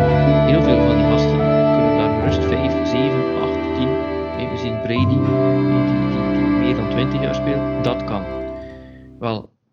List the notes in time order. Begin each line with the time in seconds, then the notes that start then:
Already playing: D2 D4 E4 B4 F5
0.27 D4 A4
0.63 D4 E4 B4 D5
1.02 A4
1.39 D4 E4 D5 E5
1.83 A4
2.22 E2 D4 E4 G4 G5
2.66 D4
3.09 E4
3.55 G4
4.01 D5
4.50 G4
4.96 C2 G3 D4 E4 C5 C6
5.04 C3
5.12 D4
5.19 E4
5.26 G4
5.32 E5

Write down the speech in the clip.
Heel veel van die gasten kunnen daar gerust vijf, zeven, acht, tien. We zien Brady, die, die, die meer dan 20 jaar speelt, dat kan. Wel,